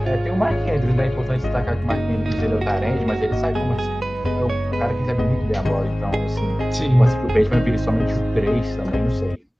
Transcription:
<<
  \new Staff \with { instrumentName = "Clean electric guitar" } { \time 4/4 \key aes \mixolydian \tempo 4 = 128 f'2 r2 | ees'8. ees'8. ges'4 ges'4 aes'8 | aes'8 ces''8 ces''8 des''8 ces''4. r8 | r4 aes'8 bes'8 aes'4. aes'8 |
ees'2 r2 | }
  \new Staff \with { instrumentName = "Grand piano" } { \time 4/4 \key aes \mixolydian <aes f' des''>8 r8 <aes f' des''>8 r8 <aes f' des''>8 r8 <aes f' ees''>8 r8 | <aes bes ges' ees''>8 r8 <bes ges' ees''>8 r8 <bes ges' bes'>8 r8 <bes ges' ees''>8 <ces' aes' ees''>8~ | <ces' aes' ees''>8 r8 <ces' aes' ees''>8 r8 <ces' aes' ees''>8 r8 <ces' aes' ees''>8 r8 | <c' aes' ees''>8 r8 <c' aes' ees''>8 r8 <c' aes' ees''>8 r8 <c' aes' c''>8 r8 |
<c' aes' ees''>8 r8 <c' aes' ees''>8 r8 <c' aes' ees''>8 r8 <c' aes' ees''>8 r8 | }
  \new Staff \with { instrumentName = "Grand piano" } { \clef bass \time 4/4 \key aes \mixolydian aes,4 r2. | des4. r2 ges8~ | ges4 r2. | <aes, ees>4. r2 r8 |
<aes, ees>4. r2 r8 | }
  \new Staff \with { instrumentName = "String section" } { \time 4/4 \key aes \mixolydian << { <des' f'>1 | <ges ees' bes'>2.~ <ges ees' bes'>8 ces'8~ | ces'1 | c'1 |
f'1 | } \\ { aes1 | r2. r8 aes8~ | aes1~ | aes1~ |
aes1 | } >> }
  \new Staff \with { instrumentName = "Fingered electric bass" } { \clef bass \time 4/4 \key aes \mixolydian aes,,4 aes,,2 aes,,8 f,,8 | ges,,4 ges,,2 aes,,8 ges,,8~ | ges,,4 ges,,2 ges,,8 ges,,8 | aes,,4 aes,,2 bes,,8 ges,,8 |
aes,,4 aes,,2 bes,,8 ges,,8 | }
>>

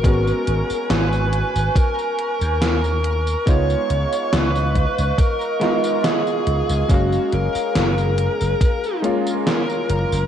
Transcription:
<<
  \new Staff \with { instrumentName = "Ambient pad" } { \time 4/4 \key gis \dorian \tempo 4 = 70 << { <gis'' cis'''>1 | <dis'' cis'''>1 | <gis' ais''>1 | } \\ { r1 | eis''1~ | eis''1 | } >> }
  \new Staff \with { instrumentName = "Lead electric guitar" } { \time 4/4 \key gis \dorian ais'4 b'4 ais'4 ais'4 | cis''4 b'4 ais'4 gis'4 | fis'8 ais'2 r8 ais'4 | }
  \new Staff \with { instrumentName = "Electric grand piano" } { \time 4/4 \key gis \dorian <gis b cis' fis'>2~ <gis b cis' fis'>8 r4. | <gis b dis' eis'>2~ <gis b dis' eis'>8 <gis b dis' eis'>4. | <gis ais cis' eis''>2~ <gis ais cis' eis''>8 <gis ais cis' eis'>4. | }
  \new Staff \with { instrumentName = "Slap bass" } { \clef bass \time 4/4 \key gis \dorian gis,,16 r16 gis,,16 r16 gis,,8 r16 gis,,16 r8. dis,4 r16 | cis,16 r16 cis,16 r16 cis,8 r16 cis,16 r4. cis,16 cis,16 | fis,,16 r16 fis,,16 r16 fis,,8 r16 fis,,16 r4. fis,,16 fis,,16 | }
  \new DrumStaff \with { instrumentName = "Drums" } \drummode { \time 4/4 <hh bd tamb>16 tamb16 hh16 tamb16 <hh sn tamb>16 tamb16 hh16 tamb16 <hh bd tamb>16 tamb16 hh16 tamb16 <hh sn tamb>16 tamb16 hh16 tamb16 | <hh bd tamb>16 tamb16 hh16 tamb16 <hh sn tamb>16 tamb16 <hh bd>16 tamb16 <hh bd tamb>16 tamb16 <hh sn>16 tamb16 <hh sn tamb>16 tamb16 hh16 tamb16 | <hh bd tamb>16 tamb16 hh16 tamb16 <hh sn tamb>16 tamb16 hh16 tamb16 <hh bd tamb>16 tamb16 hh16 tamb16 <hh sn tamb>16 tamb16 hh16 tamb16 | }
>>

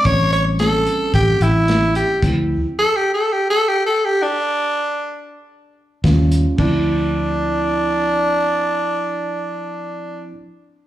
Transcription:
<<
  \new Staff \with { instrumentName = "Tenor saxophone" } { \time 4/4 \key d \minor \tempo 4 = 110 cis''8 cis''8 a'4 g'8 e'4 g'8 | r4 \tuplet 3/2 { a'8 g'8 a'8 g'8 a'8 g'8 a'8 g'8 d'8~ } | d'4. r2 r8 | d'1~ |
d'1 | }
  \new Staff \with { instrumentName = "Tine electric piano" } { \time 4/4 \key d \minor <g bis cis'>1 | <f c' e'>4 r2. | r2. <g des' f'>4 | <f c' e'>1~ |
<f c' e'>1 | }
  \new Staff \with { instrumentName = "Fingered electric bass" } { \clef bass \time 4/4 \key d \minor a,,2 a,,8 a,,4. | d,4 r2. | r2. ees,4 | d,1~ |
d,1 | }
  \new DrumStaff \with { instrumentName = "Drums" } \drummode { \time 4/4 <hh bd>8 hh8 <hh sn>8 hh8 <hh bd>8 hh8 <hh sn>8 hh8 | <cymc hh bd>4 r4 r4 r4 | r4 r4 r4 <hh bd sn>8 hh8 | <cymc bd>4 r4 r4 r4 |
r4 r4 r4 r4 | }
>>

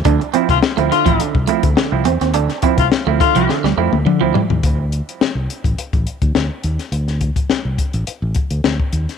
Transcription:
<<
  \new Staff \with { instrumentName = "Tenor saxophone" } { \time 4/4 \key d \minor \tempo 4 = 105 r8. f'16 r8 f'8. r4. r16 | r8. f'16 r8 f'8. r4. r16 | r1 | r1 | }
  \new Staff \with { instrumentName = "Clav" } { \time 4/4 \key d \minor r8 <f c' e'>16 <c' e'>16 r16 <f c' e'>16 r16 <f c' e'>16 r8 <f c' e'>16 <c' e'>16 r16 <f c' e'>16 <c' e'>16 r16 | r8 <f c' e'>16 <c' e'>16 r16 <f c' e'>16 r16 <f c' e'>16 r8 <f c' e'>16 <c' e'>16 r16 <f c' e'>16 <c' e'>16 r16 | r1 | r1 | }
  \new Staff \with { instrumentName = "Clav" } { \clef bass \time 4/4 \key d \minor d8 r4 d8 d8 r8 d8 r8 | d8 r4 d8 d8 r8 d8 r8 | r1 | r1 | }
  \new Staff \with { instrumentName = "Clean electric guitar" } { \time 4/4 \key d \minor d'16 r16 c'16 r8 a16 r16 f16 r8 a16 r8. c'16 c'16 | d'16 r16 c'16 r8 a16 r16 f16 r16 g16 a16 r8 f16 g16 r16 | r1 | r1 | }
  \new Staff \with { instrumentName = "Fingered electric bass" } { \clef bass \time 4/4 \key d \minor d,16 r8 c,16 r16 d,16 r16 a,,16 r16 c,16 r16 d,16 r16 c,16 e,16 ees,16 | d,16 r8 c,16 r16 d,16 r16 c,16 r16 d,16 f,16 d,16 d16 d,16 r16 ees,16 | d,8. r8 c,16 r16 a,,16 r16 a,,16 r16 d,16 d,16 r16 ees,16 r16 | d,8. r8 c,16 r16 a,,16 r16 a,,16 r16 d,16 d,16 r16 ees,16 r16 | }
  \new DrumStaff \with { instrumentName = "Drums" } \drummode { \time 4/4 <hh bd>16 hh16 hh16 <hh bd>16 sn16 hh16 hh16 <hh bd>16 hh16 bd16 hh16 <hh bd>16 sn8 hh16 <hh sn>16 | hh16 <hh sn>16 <hh bd>16 <hh bd>16 sn8 <hh bd>16 hh16 sn16 sn8 tommh16 toml8 tomfh16 tomfh16 | <hh bd>8 hh16 hh16 sn8 hh16 <hh bd>16 hh16 <hh bd>16 hh16 <hh bd>16 sn8 hh16 <hh sn>16 | hh16 <hh sn>16 <hh bd>16 <hh bd>16 sn8 <hh bd>16 hh16 hh8 <hh bd>16 hh16 sn16 bd16 hh16 <hh sn>16 | }
>>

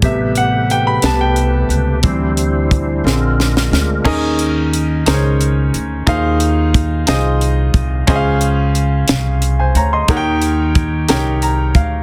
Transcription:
<<
  \new Staff \with { instrumentName = "Grand piano" } { \time 6/8 \key a \dorian \tempo 4. = 60 << { e''8 fis''8 g''16 b''16 a''16 g''4~ g''16~ | g''4~ g''16 r4. r16 | \key ees \mixolydian r2. | r2. |
r2 r16 <c'' aes''>16 <des'' bes''>16 <ees'' c'''>16~ | <ees'' c'''>16 r4. r16 bes''8 f''8 | } \\ { r2. | r2. | <des' ees' aes' bes' ees''>4 r8 <des' ees' aes' bes' c'' des''>4 r8 | <ees' f' aes' c'' f''>4 r8 <ees' f' aes' c'' ees''>4 r8 |
<des' f' aes' c'' ees'' f''>4 r2 | <ees' g' bes' des'' ges'' g''>4 r8 <ees' g' bes' des'' g''>4 r8 | } >> }
  \new Staff \with { instrumentName = "Grand piano" } { \clef bass \time 6/8 \key a \dorian <c g b>4. <c g b>8 r4 | <e g c'>4. <d aes c'>4. | \key ees \mixolydian ees4. r4. | ees4. r4. |
des4. r4. | ees4. r4. | }
  \new Staff \with { instrumentName = "Tonewheel organ" } { \time 6/8 \key a \dorian <c a g' b'>2. | <g d' e' c''>4. <aes cis' d' f' bes'>4. | \key ees \mixolydian r2. | r2. |
r2. | r2. | }
  \new Staff \with { instrumentName = "Upright bass" } { \clef bass \time 6/8 \key a \dorian a,,4. c,4 cis,8 | d,4. bes,,4 d,8 | \key ees \mixolydian ees,4. des,4 d,8 | ees,4. c,4 c,8 |
des,4. c,4 d,8 | ees,4. c,4 d,8 | }
  \new DrumStaff \with { instrumentName = "Drums" } \drummode { \time 6/8 <hh bd>8 hh8 hh8 <hh sn>8 hh8 hh8 | <hh bd>8 hh8 <hh bd>8 sn8 sn16 sn16 sn8 | <cymc bd>8 hh8 hh8 <hh sn>8 hh8 hh8 | <hh bd>8 hh8 <hh bd>8 <hh sn>8 hh8 <hh bd>8 |
<hh bd>8 hh8 hh8 <hh sn>8 hh8 hh8 | <hh bd>8 hh8 <hh bd>8 <hh sn>8 hh8 <hh bd>8 | }
>>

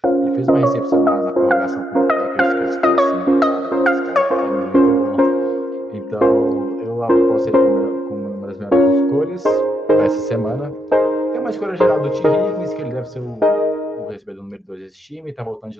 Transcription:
<<
  \new Staff \with { instrumentName = "Synth pluck" } { \time 4/4 \key bes \minor \tempo 4 = 102 f''16 r8 ees''16 des''16 r8 ees''8 r16 f''16 r8. ees''16 r16 | f''16 r8 ees''16 des''16 r8 ees''8 r16 f''16 r16 des''8. r16 | r1 | r1 |
r1 | r1 | }
  \new Staff \with { instrumentName = "Synth stab" } { \time 4/4 \key bes \minor <des' f' bes' c''>8 r16 <des' f' bes' c''>8 r16 <des' f' bes' ees''>8 r16 <des' f' bes' c''>8. r16 <des' f' bes' c''>8 r16 | <des' f' bes' c''>8 r16 <des' f' bes' ees''>8 r16 <des' f' bes' c''>8 r16 <des' f' bes' c''>8. r16 <des' f' bes' c''>8 r16 | <des' f' bes' c''>8 r16 <des' f' bes' c''>4~ <des' f' bes' c''>16 r8 <des' f' bes' c''>4~ <des' f' bes' c''>16 r16 | <des' f' bes' c''>8 r16 <des' f' bes' c''>4. r8 <des' f' bes' des''>4 r16 |
<ees' aes' bes' c''>8 r16 <ees' aes' bes' c''>4~ <ees' aes' bes' c''>16 r8 <ees' aes' bes' c''>4~ <ees' aes' bes' c''>16 r16 | <ees' aes' bes' c''>8 r16 <ees' aes' bes' ees''>4. r8 <ees' aes' bes' ees''>4 r16 | }
>>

